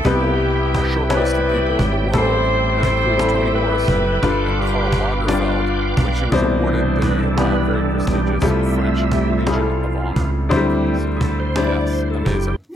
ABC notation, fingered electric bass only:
X:1
M:6/8
L:1/8
Q:3/8=57
K:C
V:1 name="Fingered electric bass" clef=bass
C,,4- C,, _A,,, | A,,,4- A,,, ^F,,, | G,,,4- G,,, B,,, | C,,4- C,, B,,, |
C,,4- C,, _D,, | D,,4- D,, ^F,,, |]